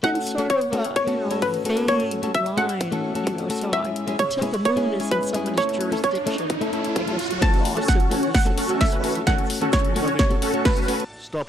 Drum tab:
HH |xxxxxxxxxx-xxxxx|xxxxxxxxxx-xxxxx|xxxxxxxxxx-xxxxx|xxxxxxxxxxxxxxxx|
SD |----------------|----------------|----------------|----------------|
BD |o---o---o---o---|o---o---o---o---|o---o---o---o---|o---o---o---o---|

HH |xxoxxxoxxxoxxxox|xxoxxxoxxxoxxxox|
SD |o---o---o---o---|o---o---o---o---|
BD |o---o---o---o---|o---o---o---o---|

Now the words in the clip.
been sort of a, you know, vague line, you know, so I, until know. the moon is in somebody's jurisdiction, I guess no lawsuit will be successful Se- against seems to me nothing would stop